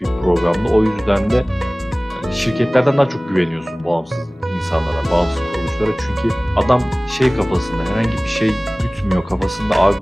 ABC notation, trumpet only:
X:1
M:4/4
L:1/16
Q:"Swing 16ths" 1/4=96
K:C#m
V:1 name="Trumpet"
z2 B4 c2 e c3 B2 d2- | d2 e B4 z4 z B4 | e2 c4 B4 G4 A2 | B3 c6- c z2 B4 |]